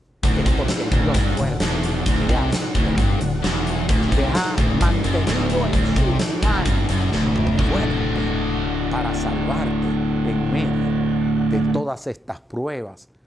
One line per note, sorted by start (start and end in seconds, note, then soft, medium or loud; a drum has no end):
0.23 0.45 D1 medium
0.23 0.46 D2 loud
0.23 3.86 D4 medium
0.23 3.86 F#4 medium
0.23 3.86 A4 medium
0.23 3.86 F#5 medium
0.23 kick loud
0.23 closed hi-hat medium
0.46 0.68 C2 medium
0.46 0.69 C3 medium
0.46 kick loud
0.46 closed hi-hat medium
0.68 muted overdriven electric guitar stroke medium
0.68 muted distorted electric guitar stroke medium
0.68 muted fingered electric bass stroke soft
0.68 snare loud
0.68 closed hi-hat loud
0.92 1.13 D1 loud
0.92 1.14 D2 loud
0.92 kick loud
0.92 closed hi-hat medium
1.14 1.36 G1 loud
1.14 1.38 G2 medium
1.14 kick loud
1.14 closed hi-hat loud
1.37 1.59 D1 medium
1.37 1.57 D2 medium
1.37 closed hi-hat medium
1.60 2.03 E1 medium
1.60 2.06 E2 loud
1.60 snare loud
1.60 closed hi-hat medium
1.83 closed hi-hat medium
2.06 2.28 D1 medium
2.06 2.29 D2 medium
2.06 kick loud
2.06 closed hi-hat medium
2.29 2.50 C2 medium
2.29 2.52 C3 medium
2.29 kick medium
2.29 closed hi-hat medium
2.52 muted overdriven electric guitar stroke medium
2.52 muted distorted electric guitar stroke medium
2.52 muted fingered electric bass stroke soft
2.52 snare loud
2.52 closed hi-hat loud
2.75 2.97 D1 medium
2.75 2.98 D2 loud
2.75 kick medium
2.75 closed hi-hat medium
2.98 3.19 G1 medium
2.98 3.20 G2 loud
2.98 kick loud
2.98 closed hi-hat medium
3.21 3.43 D1 medium
3.21 3.39 D2 medium
3.21 closed hi-hat medium
3.43 3.86 E1 loud
3.43 3.88 E2 medium
3.43 snare loud
3.43 closed hi-hat medium
3.67 closed hi-hat medium
3.87 4.11 D1 medium
3.87 4.12 D2 loud
3.87 7.55 D4 medium
3.87 7.55 F#4 medium
3.87 7.54 A4 medium
3.87 kick loud
3.87 closed hi-hat medium
4.01 snare soft
4.12 4.34 C2 loud
4.12 4.35 C3 medium
4.12 kick medium
4.12 closed hi-hat medium
4.34 muted overdriven electric guitar stroke medium
4.34 muted distorted electric guitar stroke medium
4.34 muted fingered electric bass stroke soft
4.34 snare loud
4.34 closed hi-hat medium
4.58 4.80 D1 medium
4.58 4.80 D2 loud
4.58 kick loud
4.58 closed hi-hat medium
4.80 5.03 G1 medium
4.80 5.03 G2 loud
4.80 kick loud
4.80 closed hi-hat loud
5.04 5.26 F#1 medium
5.04 5.26 F#2 medium
5.04 closed hi-hat medium
5.26 5.71 D1 loud
5.26 5.71 D2 medium
5.26 snare loud
5.26 closed hi-hat medium
5.50 closed hi-hat medium
5.73 5.95 D1 medium
5.73 5.96 D2 loud
5.73 kick medium
5.73 closed hi-hat medium
5.96 6.18 C2 medium
5.96 6.19 C3 loud
5.96 kick medium
5.96 closed hi-hat medium
6.19 muted overdriven electric guitar stroke medium
6.19 muted distorted electric guitar stroke medium
6.19 muted fingered electric bass stroke soft
6.19 snare loud
6.19 closed hi-hat loud
6.43 6.64 D1 medium
6.43 6.65 D2 loud
6.43 kick loud
6.43 closed hi-hat medium
6.65 6.88 G1 medium
6.65 6.88 G2 loud
6.65 kick loud
6.65 closed hi-hat medium
6.88 7.11 F#1 medium
6.88 7.11 F#2 loud
6.88 closed hi-hat medium
7.11 7.56 D1 medium
7.11 7.56 D2 medium
7.11 snare medium
7.24 high tom medium
7.36 mid tom medium
7.47 floor tom medium
7.57 11.71 D1 medium
7.57 11.73 D2 medium
7.57 11.74 A2 medium
7.57 11.75 D3 loud
7.57 11.76 A3 medium
7.57 11.71 D4 medium
7.57 11.71 F#4 medium
7.57 11.77 F#4 loud
7.57 11.71 A4 medium
7.57 11.71 F#5 medium
7.57 kick medium
7.57 floor tom loud